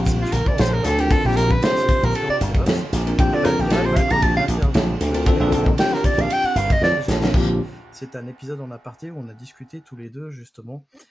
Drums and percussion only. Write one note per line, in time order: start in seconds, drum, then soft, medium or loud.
0.06 kick medium
0.06 ride medium
0.32 hi-hat pedal medium
0.32 ride medium
0.46 kick medium
0.58 snare loud
0.58 ride medium
0.84 snare soft
0.84 hi-hat pedal medium
0.84 ride medium
0.99 ride medium
1.11 kick loud
1.11 ride medium
1.37 snare soft
1.37 hi-hat pedal medium
1.37 ride medium
1.50 kick medium
1.62 snare loud
1.62 ride medium
1.78 snare soft
1.89 kick medium
1.89 hi-hat pedal medium
1.89 ride medium
2.03 ride medium
2.15 ride medium
2.41 hi-hat pedal medium
2.41 ride medium
2.55 kick medium
2.55 ride medium
2.66 snare loud
2.66 ride medium
2.93 snare soft
2.93 hi-hat pedal medium
2.93 ride medium
3.07 ride medium
3.19 kick loud
3.19 ride medium
3.45 snare soft
3.45 hi-hat pedal medium
3.45 ride medium
3.70 snare loud
3.70 ride medium
3.97 kick medium
3.97 hi-hat pedal medium
3.97 ride medium
4.10 ride medium
4.22 kick medium
4.22 ride medium
4.48 hi-hat pedal medium
4.48 ride medium
4.62 kick medium
4.74 snare loud
4.74 ride medium
5.01 hi-hat pedal medium
5.01 ride medium
5.14 ride medium
5.26 kick loud
5.26 ride medium
5.52 hi-hat pedal medium
5.52 ride medium
5.66 kick medium
5.78 snare loud
5.78 ride medium
5.93 snare soft
6.04 kick medium
6.04 hi-hat pedal medium
6.04 ride medium
6.19 ride medium
6.30 ride medium
6.56 hi-hat pedal medium
6.56 ride medium
6.70 kick medium
6.70 ride medium
6.83 snare medium
7.08 snare medium
7.08 hi-hat pedal medium
7.24 snare medium
7.34 kick loud
7.34 crash medium